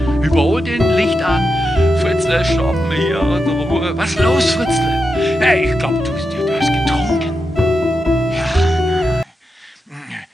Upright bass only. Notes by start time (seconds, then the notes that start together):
Already playing: B1
0.31 E2
0.79 E2
1.28 B1
1.77 E2
2.25 B1
2.73 E2
3.21 B1
3.70 E2
4.19 E2
4.67 B1
5.15 E2
5.64 B1
6.12 E2
6.61 B1
7.09 E2
7.58 E2
8.06 B1
8.55 E2
9.03 B1